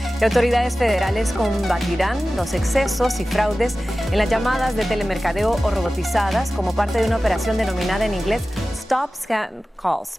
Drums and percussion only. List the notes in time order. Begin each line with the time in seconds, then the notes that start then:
0.04 closed hi-hat
0.09 closed hi-hat
0.13 closed hi-hat
0.17 closed hi-hat
0.20 closed hi-hat
0.32 snare, closed hi-hat
0.51 closed hi-hat
0.70 closed hi-hat
0.88 cross-stick, open hi-hat
0.93 closed hi-hat
0.98 closed hi-hat
1.03 closed hi-hat
1.07 kick, closed hi-hat
1.26 closed hi-hat
1.36 cross-stick
1.45 closed hi-hat
1.54 closed hi-hat
1.59 closed hi-hat
1.63 closed hi-hat
1.67 closed hi-hat
1.70 closed hi-hat
1.82 snare, closed hi-hat
2.01 closed hi-hat
2.20 closed hi-hat
2.38 kick, open hi-hat
2.43 closed hi-hat
2.48 closed hi-hat
2.53 closed hi-hat
2.57 kick, closed hi-hat
2.76 closed hi-hat
2.86 cross-stick
2.95 closed hi-hat
3.04 closed hi-hat
3.09 closed hi-hat
3.13 closed hi-hat
3.17 closed hi-hat
3.20 closed hi-hat
3.32 snare, closed hi-hat
3.51 closed hi-hat
3.70 closed hi-hat
3.89 cross-stick, open hi-hat
3.93 closed hi-hat
3.98 closed hi-hat
4.03 closed hi-hat
4.07 kick, closed hi-hat
4.26 closed hi-hat
4.36 cross-stick
4.45 closed hi-hat
4.54 closed hi-hat
4.59 closed hi-hat
4.63 closed hi-hat
4.67 closed hi-hat
4.70 closed hi-hat
4.82 snare, closed hi-hat
5.01 closed hi-hat
5.20 closed hi-hat
5.39 kick, open hi-hat
5.43 closed hi-hat
5.48 closed hi-hat
5.53 closed hi-hat
5.57 kick, closed hi-hat
5.76 closed hi-hat
5.86 cross-stick
5.95 closed hi-hat
6.04 closed hi-hat
6.09 closed hi-hat
6.14 closed hi-hat
6.17 closed hi-hat
6.20 closed hi-hat
6.32 snare, closed hi-hat
6.51 closed hi-hat
6.70 closed hi-hat
6.89 cross-stick, open hi-hat
6.93 closed hi-hat
6.98 closed hi-hat
7.03 closed hi-hat
7.07 kick, closed hi-hat
7.26 closed hi-hat
7.36 cross-stick
7.45 closed hi-hat
7.55 closed hi-hat
7.59 closed hi-hat
7.64 closed hi-hat
7.67 closed hi-hat
7.70 closed hi-hat
7.82 snare, closed hi-hat
8.01 closed hi-hat
8.20 closed hi-hat
8.39 kick, open hi-hat
8.43 closed hi-hat
8.48 closed hi-hat
8.53 closed hi-hat
8.57 snare, floor tom, crash